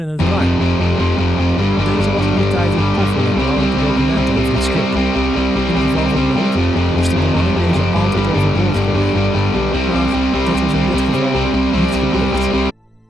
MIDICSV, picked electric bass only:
0, 0, Header, 1, 2, 480
1, 0, Start_track
1, 0, Tempo, 397614
1, 241, Time_signature, 4, 2, 24, 8
1, 15346, End_track
2, 0, Start_track
2, 0, Title_t, "Picked electric bass"
2, 0, Program_c, 0, 34
2, 248, Note_on_c, 0, 29, 91
2, 396, Note_off_c, 0, 29, 0
2, 482, Note_on_c, 0, 29, 83
2, 632, Note_off_c, 0, 29, 0
2, 725, Note_on_c, 0, 29, 81
2, 874, Note_off_c, 0, 29, 0
2, 959, Note_on_c, 0, 29, 81
2, 1109, Note_off_c, 0, 29, 0
2, 1200, Note_on_c, 0, 29, 82
2, 1350, Note_off_c, 0, 29, 0
2, 1434, Note_on_c, 0, 29, 74
2, 1585, Note_off_c, 0, 29, 0
2, 1670, Note_on_c, 0, 29, 82
2, 1823, Note_off_c, 0, 29, 0
2, 1905, Note_on_c, 0, 31, 82
2, 2059, Note_off_c, 0, 31, 0
2, 2143, Note_on_c, 0, 31, 95
2, 2297, Note_off_c, 0, 31, 0
2, 2392, Note_on_c, 0, 31, 88
2, 2543, Note_off_c, 0, 31, 0
2, 2627, Note_on_c, 0, 31, 85
2, 2780, Note_off_c, 0, 31, 0
2, 2858, Note_on_c, 0, 31, 77
2, 3014, Note_off_c, 0, 31, 0
2, 3100, Note_on_c, 0, 31, 84
2, 3254, Note_off_c, 0, 31, 0
2, 3352, Note_on_c, 0, 31, 76
2, 3502, Note_off_c, 0, 31, 0
2, 3591, Note_on_c, 0, 31, 85
2, 3742, Note_off_c, 0, 31, 0
2, 3826, Note_on_c, 0, 43, 75
2, 3978, Note_off_c, 0, 43, 0
2, 4054, Note_on_c, 0, 36, 99
2, 4210, Note_off_c, 0, 36, 0
2, 4298, Note_on_c, 0, 36, 82
2, 4452, Note_off_c, 0, 36, 0
2, 4536, Note_on_c, 0, 36, 79
2, 4691, Note_off_c, 0, 36, 0
2, 4780, Note_on_c, 0, 36, 79
2, 4934, Note_off_c, 0, 36, 0
2, 5021, Note_on_c, 0, 36, 85
2, 5174, Note_off_c, 0, 36, 0
2, 5266, Note_on_c, 0, 36, 91
2, 5418, Note_off_c, 0, 36, 0
2, 5503, Note_on_c, 0, 36, 81
2, 5656, Note_off_c, 0, 36, 0
2, 5738, Note_on_c, 0, 48, 78
2, 5893, Note_off_c, 0, 48, 0
2, 5976, Note_on_c, 0, 36, 95
2, 6131, Note_off_c, 0, 36, 0
2, 6225, Note_on_c, 0, 36, 86
2, 6378, Note_off_c, 0, 36, 0
2, 6464, Note_on_c, 0, 36, 78
2, 6617, Note_off_c, 0, 36, 0
2, 6708, Note_on_c, 0, 36, 84
2, 6860, Note_off_c, 0, 36, 0
2, 6946, Note_on_c, 0, 36, 80
2, 7099, Note_off_c, 0, 36, 0
2, 7185, Note_on_c, 0, 36, 83
2, 7338, Note_off_c, 0, 36, 0
2, 7432, Note_on_c, 0, 36, 80
2, 7583, Note_off_c, 0, 36, 0
2, 7674, Note_on_c, 0, 48, 84
2, 7824, Note_off_c, 0, 48, 0
2, 7912, Note_on_c, 0, 29, 88
2, 8064, Note_off_c, 0, 29, 0
2, 8156, Note_on_c, 0, 29, 84
2, 8307, Note_off_c, 0, 29, 0
2, 8392, Note_on_c, 0, 29, 89
2, 8544, Note_off_c, 0, 29, 0
2, 8637, Note_on_c, 0, 29, 86
2, 8787, Note_off_c, 0, 29, 0
2, 8877, Note_on_c, 0, 29, 83
2, 9028, Note_off_c, 0, 29, 0
2, 9120, Note_on_c, 0, 29, 81
2, 9270, Note_off_c, 0, 29, 0
2, 9358, Note_on_c, 0, 30, 84
2, 9509, Note_off_c, 0, 30, 0
2, 9595, Note_on_c, 0, 31, 81
2, 9747, Note_off_c, 0, 31, 0
2, 9828, Note_on_c, 0, 31, 98
2, 9983, Note_off_c, 0, 31, 0
2, 10087, Note_on_c, 0, 31, 86
2, 10235, Note_off_c, 0, 31, 0
2, 10314, Note_on_c, 0, 31, 87
2, 10467, Note_off_c, 0, 31, 0
2, 10553, Note_on_c, 0, 31, 87
2, 10706, Note_off_c, 0, 31, 0
2, 10787, Note_on_c, 0, 31, 79
2, 10943, Note_off_c, 0, 31, 0
2, 11043, Note_on_c, 0, 31, 87
2, 11194, Note_off_c, 0, 31, 0
2, 11283, Note_on_c, 0, 31, 88
2, 11434, Note_off_c, 0, 31, 0
2, 11526, Note_on_c, 0, 35, 81
2, 11676, Note_off_c, 0, 35, 0
2, 11759, Note_on_c, 0, 36, 101
2, 11912, Note_off_c, 0, 36, 0
2, 12005, Note_on_c, 0, 36, 85
2, 12156, Note_off_c, 0, 36, 0
2, 12247, Note_on_c, 0, 36, 78
2, 12398, Note_off_c, 0, 36, 0
2, 12479, Note_on_c, 0, 36, 91
2, 12632, Note_off_c, 0, 36, 0
2, 12724, Note_on_c, 0, 36, 77
2, 12875, Note_off_c, 0, 36, 0
2, 12964, Note_on_c, 0, 36, 82
2, 13116, Note_off_c, 0, 36, 0
2, 13209, Note_on_c, 0, 36, 94
2, 13359, Note_off_c, 0, 36, 0
2, 13451, Note_on_c, 0, 48, 83
2, 13601, Note_off_c, 0, 48, 0
2, 13698, Note_on_c, 0, 36, 91
2, 13845, Note_off_c, 0, 36, 0
2, 13926, Note_on_c, 0, 36, 92
2, 14077, Note_off_c, 0, 36, 0
2, 14164, Note_on_c, 0, 36, 92
2, 14315, Note_off_c, 0, 36, 0
2, 14413, Note_on_c, 0, 36, 83
2, 14561, Note_off_c, 0, 36, 0
2, 14660, Note_on_c, 0, 36, 78
2, 14806, Note_off_c, 0, 36, 0
2, 14882, Note_on_c, 0, 36, 82
2, 15034, Note_off_c, 0, 36, 0
2, 15132, Note_on_c, 0, 36, 86
2, 15280, Note_off_c, 0, 36, 0
2, 15346, End_track
0, 0, End_of_file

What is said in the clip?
in het ruim. Deze was in die tijd een koffer met belangrijke documenten over het schip. In geval van nood moest de bemanning deze altijd overboord gooien. Maar dat was in dit geval niet gebeurd.